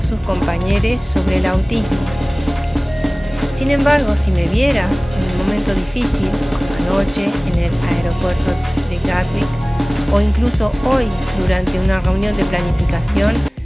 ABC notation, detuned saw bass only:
X:1
M:4/4
L:1/16
Q:"Swing 16ths" 1/4=160
K:Ebm
V:1 name="Detuned saw bass" clef=bass
E,,,8- E,,,3 D,,4 z | E,,,12 E,,,4 | E,,,8- E,,,3 D,,4 z | E,,,12 E,,,4 |
E,,,8- E,,,3 z3 E,,,2 | E,,,12 E,,,4 | E,,,8- E,,,3 D,,4 z | E,,,12 E,,,4 |
E,,,8- E,,,3 D,,4 z |]